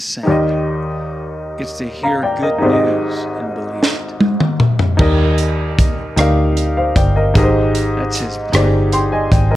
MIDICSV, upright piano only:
0, 0, Header, 1, 2, 480
1, 0, Start_track
1, 0, Key_signature, -3, "major"
1, 0, Tempo, 786370
1, 167, Time_signature, 6, 3, 24, 8
1, 5831, End_track
2, 0, Start_track
2, 0, Title_t, "Upright piano"
2, 0, Program_c, 0, 0
2, 142, Note_on_c, 0, 63, 43
2, 153, Note_on_c, 0, 67, 41
2, 163, Note_on_c, 0, 70, 39
2, 165, Note_on_c, 0, 51, 45
2, 166, Note_on_c, 0, 39, 42
2, 176, Note_on_c, 0, 74, 37
2, 189, Note_on_c, 0, 75, 49
2, 271, Control_c, 0, 64, 127
2, 1107, Note_off_c, 0, 70, 0
2, 1113, Note_off_c, 0, 74, 0
2, 1120, Note_off_c, 0, 75, 0
2, 1241, Note_on_c, 0, 82, 39
2, 1248, Note_on_c, 0, 77, 36
2, 1359, Note_off_c, 0, 82, 0
2, 1360, Note_on_c, 0, 79, 41
2, 1362, Note_off_c, 0, 77, 0
2, 1367, Note_on_c, 0, 74, 37
2, 1478, Note_off_c, 0, 79, 0
2, 1480, Note_on_c, 0, 75, 43
2, 1481, Note_off_c, 0, 74, 0
2, 1485, Note_on_c, 0, 70, 37
2, 1568, Note_off_c, 0, 63, 0
2, 1577, Note_off_c, 0, 67, 0
2, 1577, Note_on_c, 0, 63, 50
2, 1583, Note_off_c, 0, 39, 0
2, 1583, Note_off_c, 0, 51, 0
2, 1588, Note_on_c, 0, 67, 45
2, 1599, Note_on_c, 0, 32, 46
2, 1600, Note_on_c, 0, 44, 45
2, 1602, Note_on_c, 0, 68, 41
2, 1614, Note_on_c, 0, 72, 43
2, 1616, Control_c, 0, 64, 0
2, 1625, Note_on_c, 0, 74, 40
2, 1655, Note_off_c, 0, 75, 0
2, 1656, Note_off_c, 0, 74, 0
2, 1664, Note_on_c, 0, 75, 49
2, 1715, Note_off_c, 0, 70, 0
2, 1726, Control_c, 0, 64, 127
2, 3008, Note_off_c, 0, 63, 0
2, 3014, Note_off_c, 0, 67, 0
2, 3019, Note_off_c, 0, 32, 0
2, 3020, Note_off_c, 0, 44, 0
2, 3021, Note_off_c, 0, 68, 0
2, 3027, Note_off_c, 0, 72, 0
2, 3034, Note_on_c, 0, 63, 64
2, 3043, Note_on_c, 0, 67, 56
2, 3047, Note_on_c, 0, 51, 49
2, 3050, Note_on_c, 0, 70, 57
2, 3052, Note_off_c, 0, 75, 0
2, 3056, Note_on_c, 0, 74, 58
2, 3057, Control_c, 0, 64, 0
2, 3061, Note_on_c, 0, 75, 65
2, 3148, Control_c, 0, 64, 127
2, 3622, Note_off_c, 0, 63, 0
2, 3626, Note_off_c, 0, 67, 0
2, 3630, Note_off_c, 0, 70, 0
2, 3632, Note_off_c, 0, 74, 0
2, 3635, Note_off_c, 0, 75, 0
2, 3743, Note_off_c, 0, 51, 0
2, 3762, Note_on_c, 0, 63, 59
2, 3766, Note_on_c, 0, 67, 53
2, 3774, Note_on_c, 0, 70, 52
2, 3778, Note_on_c, 0, 74, 51
2, 3784, Note_on_c, 0, 77, 62
2, 4011, Note_off_c, 0, 70, 0
2, 4013, Note_off_c, 0, 74, 0
2, 4015, Note_off_c, 0, 77, 0
2, 4133, Note_on_c, 0, 77, 46
2, 4135, Note_on_c, 0, 72, 37
2, 4244, Note_off_c, 0, 77, 0
2, 4245, Note_off_c, 0, 72, 0
2, 4248, Note_on_c, 0, 79, 51
2, 4249, Note_on_c, 0, 74, 40
2, 4345, Note_off_c, 0, 63, 0
2, 4347, Note_off_c, 0, 67, 0
2, 4361, Note_off_c, 0, 79, 0
2, 4362, Note_off_c, 0, 74, 0
2, 4370, Note_on_c, 0, 75, 49
2, 4375, Note_on_c, 0, 70, 38
2, 4480, Note_on_c, 0, 63, 67
2, 4488, Note_off_c, 0, 70, 0
2, 4488, Note_on_c, 0, 67, 63
2, 4491, Note_on_c, 0, 68, 64
2, 4493, Note_off_c, 0, 75, 0
2, 4494, Control_c, 0, 64, 0
2, 4494, Note_on_c, 0, 44, 51
2, 4498, Note_on_c, 0, 70, 45
2, 4502, Note_on_c, 0, 75, 71
2, 4532, Note_off_c, 0, 70, 0
2, 4537, Note_on_c, 0, 72, 64
2, 4618, Control_c, 0, 64, 127
2, 5063, Note_off_c, 0, 63, 0
2, 5067, Note_off_c, 0, 67, 0
2, 5069, Note_off_c, 0, 68, 0
2, 5074, Note_off_c, 0, 75, 0
2, 5092, Note_off_c, 0, 72, 0
2, 5184, Note_off_c, 0, 44, 0
2, 5203, Note_on_c, 0, 63, 58
2, 5208, Note_on_c, 0, 67, 50
2, 5213, Note_on_c, 0, 68, 52
2, 5218, Note_on_c, 0, 72, 50
2, 5226, Note_on_c, 0, 74, 64
2, 5451, Note_off_c, 0, 72, 0
2, 5452, Note_on_c, 0, 84, 51
2, 5453, Note_on_c, 0, 79, 45
2, 5455, Note_off_c, 0, 74, 0
2, 5562, Note_off_c, 0, 84, 0
2, 5563, Note_off_c, 0, 79, 0
2, 5568, Note_on_c, 0, 80, 50
2, 5573, Note_on_c, 0, 75, 45
2, 5680, Note_off_c, 0, 80, 0
2, 5683, Note_off_c, 0, 75, 0
2, 5687, Note_on_c, 0, 79, 49
2, 5691, Note_on_c, 0, 74, 40
2, 5784, Note_off_c, 0, 63, 0
2, 5787, Note_off_c, 0, 67, 0
2, 5789, Note_off_c, 0, 68, 0
2, 5800, Note_off_c, 0, 79, 0
2, 5802, Note_off_c, 0, 74, 0
2, 5803, Note_on_c, 0, 75, 47
2, 5806, Note_on_c, 0, 70, 43
2, 5831, Note_off_c, 0, 70, 0
2, 5831, Note_off_c, 0, 75, 0
2, 5831, End_track
0, 0, End_of_file